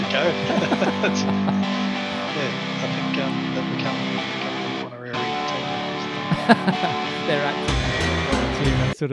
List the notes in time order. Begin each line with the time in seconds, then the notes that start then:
0.02 G2 D3 G3 B3 D4 G4
1.63 G2 D3 G3 B3 D4 G4
1.94 G2 D3 G3 B3 D4 G4
2.27 C3 E3 G3 E4 G4
3.85 C3 E3 G3 E4 G4
4.17 C3 E3 G3 E4 G4
5.14 D3 F#3 A3 D4 F#4
6.72 D3 F#3 A3 D4 F#4
7.04 D3 F#3 A3 D4 F#4
7.67 C2 C3 E3 G3 E4 G4, kick, crash
8.00 E2, snare, ride
8.31 C2, snare, ride
8.64 C2, kick, ride